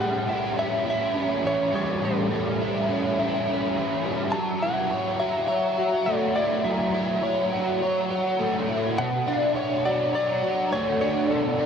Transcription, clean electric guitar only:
0, 0, Header, 1, 2, 480
1, 0, Start_track
1, 0, Tempo, 580271
1, 1668, Time_signature, 4, 2, 24, 8
1, 9643, End_track
2, 0, Start_track
2, 0, Title_t, "Clean electric guitar"
2, 0, Program_c, 0, 27
2, 7, Note_on_c, 0, 78, 95
2, 485, Note_off_c, 0, 78, 0
2, 489, Note_on_c, 0, 76, 92
2, 726, Note_off_c, 0, 76, 0
2, 744, Note_on_c, 0, 76, 98
2, 1212, Note_off_c, 0, 76, 0
2, 1215, Note_on_c, 0, 73, 90
2, 1441, Note_off_c, 0, 73, 0
2, 1451, Note_on_c, 0, 73, 84
2, 1686, Note_off_c, 0, 73, 0
2, 1694, Note_on_c, 0, 69, 71
2, 3085, Note_off_c, 0, 69, 0
2, 3572, Note_on_c, 0, 81, 91
2, 3823, Note_off_c, 0, 81, 0
2, 3826, Note_on_c, 0, 78, 105
2, 4295, Note_off_c, 0, 78, 0
2, 4299, Note_on_c, 0, 76, 94
2, 4521, Note_off_c, 0, 76, 0
2, 4531, Note_on_c, 0, 76, 95
2, 5011, Note_off_c, 0, 76, 0
2, 5014, Note_on_c, 0, 73, 86
2, 5255, Note_off_c, 0, 73, 0
2, 5258, Note_on_c, 0, 74, 85
2, 5492, Note_off_c, 0, 74, 0
2, 5495, Note_on_c, 0, 76, 77
2, 6905, Note_off_c, 0, 76, 0
2, 7431, Note_on_c, 0, 78, 100
2, 7671, Note_off_c, 0, 78, 0
2, 7675, Note_on_c, 0, 76, 92
2, 8148, Note_off_c, 0, 76, 0
2, 8152, Note_on_c, 0, 74, 94
2, 8387, Note_off_c, 0, 74, 0
2, 8397, Note_on_c, 0, 74, 98
2, 8869, Note_off_c, 0, 74, 0
2, 8872, Note_on_c, 0, 73, 90
2, 9099, Note_off_c, 0, 73, 0
2, 9109, Note_on_c, 0, 73, 90
2, 9353, Note_on_c, 0, 69, 71
2, 9355, Note_off_c, 0, 73, 0
2, 9643, Note_off_c, 0, 69, 0
2, 9643, End_track
0, 0, End_of_file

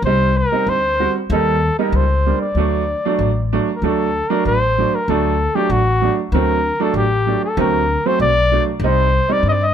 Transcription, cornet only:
0, 0, Header, 1, 2, 480
1, 0, Start_track
1, 0, Tempo, 625652
1, 47, Time_signature, 2, 2, 24, 8
1, 7466, End_track
2, 0, Start_track
2, 0, Title_t, "Cornet"
2, 0, Program_c, 0, 56
2, 36, Note_on_c, 0, 72, 89
2, 287, Note_on_c, 0, 70, 87
2, 298, Note_off_c, 0, 72, 0
2, 530, Note_on_c, 0, 72, 95
2, 542, Note_off_c, 0, 70, 0
2, 892, Note_off_c, 0, 72, 0
2, 1017, Note_on_c, 0, 69, 84
2, 1351, Note_off_c, 0, 69, 0
2, 1371, Note_on_c, 0, 70, 68
2, 1500, Note_on_c, 0, 72, 80
2, 1512, Note_off_c, 0, 70, 0
2, 1848, Note_off_c, 0, 72, 0
2, 1853, Note_on_c, 0, 74, 69
2, 2667, Note_off_c, 0, 74, 0
2, 2886, Note_on_c, 0, 70, 54
2, 2949, Note_on_c, 0, 69, 73
2, 2960, Note_off_c, 0, 70, 0
2, 3298, Note_on_c, 0, 70, 73
2, 3309, Note_off_c, 0, 69, 0
2, 3419, Note_off_c, 0, 70, 0
2, 3422, Note_on_c, 0, 72, 87
2, 3796, Note_on_c, 0, 70, 74
2, 3808, Note_off_c, 0, 72, 0
2, 3908, Note_on_c, 0, 69, 82
2, 3919, Note_off_c, 0, 70, 0
2, 4261, Note_on_c, 0, 67, 76
2, 4273, Note_off_c, 0, 69, 0
2, 4382, Note_on_c, 0, 66, 89
2, 4393, Note_off_c, 0, 67, 0
2, 4741, Note_off_c, 0, 66, 0
2, 4864, Note_on_c, 0, 70, 86
2, 5238, Note_on_c, 0, 69, 70
2, 5250, Note_off_c, 0, 70, 0
2, 5336, Note_off_c, 0, 69, 0
2, 5341, Note_on_c, 0, 67, 83
2, 5674, Note_off_c, 0, 67, 0
2, 5708, Note_on_c, 0, 69, 70
2, 5814, Note_off_c, 0, 69, 0
2, 5834, Note_on_c, 0, 70, 87
2, 6186, Note_on_c, 0, 72, 80
2, 6197, Note_off_c, 0, 70, 0
2, 6294, Note_off_c, 0, 72, 0
2, 6299, Note_on_c, 0, 74, 108
2, 6630, Note_off_c, 0, 74, 0
2, 6795, Note_on_c, 0, 72, 98
2, 7150, Note_on_c, 0, 74, 86
2, 7162, Note_off_c, 0, 72, 0
2, 7259, Note_off_c, 0, 74, 0
2, 7276, Note_on_c, 0, 75, 91
2, 7290, Note_on_c, 0, 74, 85
2, 7302, Note_off_c, 0, 75, 0
2, 7388, Note_on_c, 0, 75, 98
2, 7400, Note_off_c, 0, 74, 0
2, 7466, Note_off_c, 0, 75, 0
2, 7466, End_track
0, 0, End_of_file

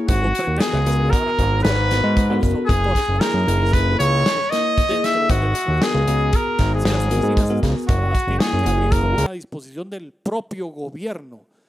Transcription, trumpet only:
0, 0, Header, 1, 2, 480
1, 0, Start_track
1, 0, Key_signature, 5, "minor"
1, 0, Tempo, 519931
1, 78, Time_signature, 5, 2, 24, 8
1, 8553, End_track
2, 0, Start_track
2, 0, Title_t, "Trumpet"
2, 0, Program_c, 0, 56
2, 73, Note_on_c, 0, 66, 81
2, 546, Note_on_c, 0, 68, 77
2, 560, Note_off_c, 0, 66, 0
2, 1017, Note_on_c, 0, 70, 84
2, 1031, Note_off_c, 0, 68, 0
2, 1500, Note_off_c, 0, 70, 0
2, 1505, Note_on_c, 0, 71, 93
2, 2197, Note_off_c, 0, 71, 0
2, 2459, Note_on_c, 0, 68, 83
2, 2954, Note_on_c, 0, 70, 79
2, 2968, Note_off_c, 0, 68, 0
2, 3443, Note_on_c, 0, 71, 83
2, 3457, Note_off_c, 0, 70, 0
2, 3678, Note_off_c, 0, 71, 0
2, 3683, Note_on_c, 0, 73, 101
2, 4157, Note_on_c, 0, 75, 109
2, 4171, Note_off_c, 0, 73, 0
2, 4656, Note_on_c, 0, 76, 93
2, 4670, Note_off_c, 0, 75, 0
2, 4899, Note_on_c, 0, 66, 92
2, 4913, Note_off_c, 0, 76, 0
2, 5389, Note_on_c, 0, 68, 86
2, 5403, Note_off_c, 0, 66, 0
2, 5868, Note_on_c, 0, 70, 80
2, 5882, Note_off_c, 0, 68, 0
2, 6215, Note_off_c, 0, 70, 0
2, 6229, Note_on_c, 0, 68, 77
2, 7017, Note_off_c, 0, 68, 0
2, 7271, Note_on_c, 0, 66, 78
2, 7748, Note_on_c, 0, 68, 82
2, 7761, Note_off_c, 0, 66, 0
2, 8235, Note_on_c, 0, 70, 82
2, 8249, Note_off_c, 0, 68, 0
2, 8553, Note_off_c, 0, 70, 0
2, 8553, End_track
0, 0, End_of_file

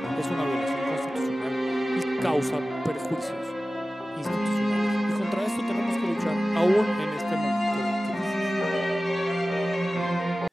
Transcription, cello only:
0, 0, Header, 1, 2, 480
1, 0, Start_track
1, 0, Key_signature, -4, "minor"
1, 0, Tempo, 1094891
1, 14, Time_signature, 4, 2, 24, 8
1, 494, Tempo, 1038062
1, 1934, Tempo, 956938
1, 2894, Tempo, 1011804
1, 3374, Tempo, 956938
1, 3854, Tempo, 913242
1, 5091, End_track
2, 0, Start_track
2, 0, Title_t, "Cello"
2, 0, Program_c, 0, 42
2, 5, Note_on_c, 0, 61, 94
2, 486, Note_on_c, 0, 60, 76
2, 492, Note_off_c, 0, 61, 0
2, 1451, Note_off_c, 0, 60, 0
2, 1939, Note_on_c, 0, 56, 82
2, 2435, Note_on_c, 0, 58, 79
2, 2443, Note_off_c, 0, 56, 0
2, 2897, Note_on_c, 0, 56, 73
2, 2904, Note_off_c, 0, 58, 0
2, 3368, Note_off_c, 0, 56, 0
2, 3370, Note_on_c, 0, 56, 70
2, 3852, Note_on_c, 0, 55, 80
2, 3860, Note_off_c, 0, 56, 0
2, 4096, Note_on_c, 0, 53, 78
2, 4104, Note_off_c, 0, 55, 0
2, 4337, Note_off_c, 0, 53, 0
2, 4340, Note_on_c, 0, 53, 93
2, 5091, Note_off_c, 0, 53, 0
2, 5091, End_track
0, 0, End_of_file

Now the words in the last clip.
es una violación constitucional y causa perjuicios institucionales. Y contra esto tenemos que luchar aún en este momento de crisis.